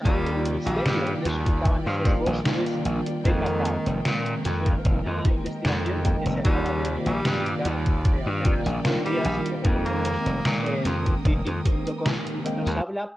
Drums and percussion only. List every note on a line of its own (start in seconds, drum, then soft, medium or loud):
0.05 kick loud
0.05 closed hi-hat medium
0.27 closed hi-hat soft
0.46 closed hi-hat medium
0.67 closed hi-hat medium
0.86 snare loud
0.86 closed hi-hat medium
1.07 closed hi-hat soft
1.25 closed hi-hat medium
1.46 kick medium
1.46 closed hi-hat soft
1.65 kick loud
1.65 closed hi-hat medium
2.05 kick loud
2.05 closed hi-hat medium
2.26 closed hi-hat medium
2.46 snare loud
2.46 closed hi-hat medium
2.66 closed hi-hat soft
2.85 closed hi-hat medium
3.06 closed hi-hat medium
3.25 kick loud
3.25 closed hi-hat medium
3.46 closed hi-hat soft
3.65 closed hi-hat medium
3.86 closed hi-hat medium
4.05 snare loud
4.05 closed hi-hat medium
4.26 closed hi-hat soft
4.45 snare soft
4.45 closed hi-hat medium
4.66 kick medium
4.66 closed hi-hat soft
4.85 kick loud
4.85 closed hi-hat medium
5.25 kick loud
5.25 closed hi-hat medium
5.46 closed hi-hat medium
5.65 snare loud
5.65 closed hi-hat medium
5.86 closed hi-hat soft
6.05 kick medium
6.05 closed hi-hat medium
6.26 closed hi-hat medium
6.45 kick loud
6.45 closed hi-hat medium
6.66 closed hi-hat soft
6.85 closed hi-hat medium
7.06 closed hi-hat soft
7.25 snare loud
7.25 closed hi-hat medium
7.46 closed hi-hat soft
7.65 closed hi-hat medium
7.86 kick medium
7.86 closed hi-hat medium
8.05 kick loud
8.05 closed hi-hat medium
8.45 kick loud
8.45 closed hi-hat medium
8.66 closed hi-hat medium
8.85 snare loud
8.85 closed hi-hat medium
9.06 closed hi-hat soft
9.25 closed hi-hat medium
9.46 closed hi-hat medium
9.65 kick loud
9.65 closed hi-hat medium
9.86 closed hi-hat soft
10.05 closed hi-hat medium
10.26 closed hi-hat medium
10.45 snare loud
10.45 closed hi-hat medium
10.66 closed hi-hat soft
10.85 snare soft
10.85 closed hi-hat medium
11.06 kick medium
11.06 closed hi-hat medium
11.25 kick loud
11.25 closed hi-hat medium
11.46 closed hi-hat soft
11.65 kick loud
11.65 closed hi-hat medium
11.87 closed hi-hat medium
12.06 snare loud
12.06 closed hi-hat medium
12.27 closed hi-hat soft
12.46 closed hi-hat medium
12.67 closed hi-hat medium